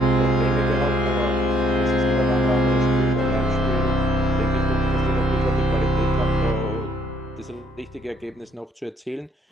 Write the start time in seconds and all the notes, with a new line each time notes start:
Already playing: C2 C3 G#3 C4 F4 G#4
3.16 C1 C2 G2 E3 G3 C4 E4 C5